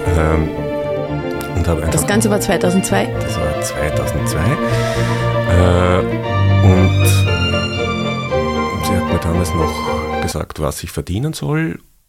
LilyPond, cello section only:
\new Staff \with { instrumentName = "Cello section" } { \clef bass \time 4/4 \key bes \lydian \tempo 4 = 116 d16 d16 d16 d16 d16 d16 d16 d16 d16 d16 d16 d16 r16 d16 d16 d16 | bes,16 bes,16 bes,16 bes,16 bes,16 bes,16 bes,16 bes,16 a,16 a,16 a,16 a,16 r16 a,16 a,16 a,16 | bes,16 bes,16 bes,16 bes,16 bes,16 bes,16 bes,16 bes,16 bes,16 bes,16 bes,16 bes,16 r16 bes,16 bes,16 bes,16 | \key c \dorian g,4 g,4 f,4 f,4 |
ees,4 ees,4 ees,4 ees,4 | }